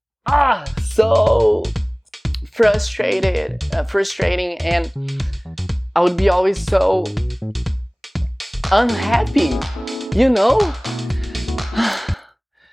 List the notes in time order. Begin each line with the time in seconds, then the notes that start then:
0.28 A1, kick, closed hi-hat
0.66 E1, closed hi-hat
0.77 kick, closed hi-hat
0.91 closed hi-hat
1.02 F#2
1.15 closed hi-hat
1.27 A2, kick, closed hi-hat
1.40 closed hi-hat
1.52 E2
1.65 A1, closed hi-hat
1.76 kick, closed hi-hat
2.14 closed hi-hat
2.25 D2, kick, closed hi-hat
2.63 B1, closed hi-hat
2.74 kick, closed hi-hat
2.87 closed hi-hat
2.99 B2
3.12 closed hi-hat
3.23 D1, kick, closed hi-hat
3.36 closed hi-hat
3.48 B1
3.61 D2, closed hi-hat
3.72 kick, closed hi-hat
4.10 closed hi-hat
4.22 F#2, kick, closed hi-hat
4.60 E2, closed hi-hat
4.71 kick, closed hi-hat
4.84 closed hi-hat
4.96 C#3
5.08 closed hi-hat
5.20 F#1, kick, closed hi-hat
5.33 closed hi-hat
5.45 E2
5.58 F#2, closed hi-hat
5.69 kick, closed hi-hat
6.07 closed hi-hat
6.18 B1, kick, closed hi-hat
6.32 closed hi-hat
6.56 A1, closed hi-hat
6.68 kick, closed hi-hat
6.81 closed hi-hat
6.93 G#2
7.06 closed hi-hat
7.17 B2, kick, closed hi-hat
7.30 closed hi-hat
7.42 A2
7.55 B1, closed hi-hat
7.66 kick, closed hi-hat
8.04 closed hi-hat
8.15 A1, kick, closed hi-hat
8.40 open hi-hat
8.53 E1, closed hi-hat
8.65 kick, clap, closed hi-hat
8.78 closed hi-hat
8.89 F#2 B3 C#4 E4 G#4, open hi-hat
9.02 closed hi-hat
9.14 A2, kick, closed hi-hat
9.27 closed hi-hat
9.37 E2 B3 C#4 E4 G#4, open hi-hat
9.51 A1 B3 C#4 E4 G#4, closed hi-hat
9.63 kick, clap, closed hi-hat
9.76 B3 C#4 E4 A4
9.87 open hi-hat
10.01 closed hi-hat
10.12 D2, kick, closed hi-hat
10.36 open hi-hat
10.50 B1, closed hi-hat
10.61 kick, clap, closed hi-hat
10.74 closed hi-hat
10.85 B2 A3 B3 E4 F#4, clap, open hi-hat
10.99 closed hi-hat
11.10 D1, kick, closed hi-hat
11.24 closed hi-hat
11.35 B1, open hi-hat
11.47 D2 A3 B3 E4 F#4, closed hi-hat
11.59 kick, clap, closed hi-hat
11.72 A3 B3 E4 F#4
11.84 open hi-hat
11.97 closed hi-hat
12.09 F#2, kick, closed hi-hat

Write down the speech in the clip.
ah, so frustrated, uh, frustrating. And I would be always so unhappy, you know?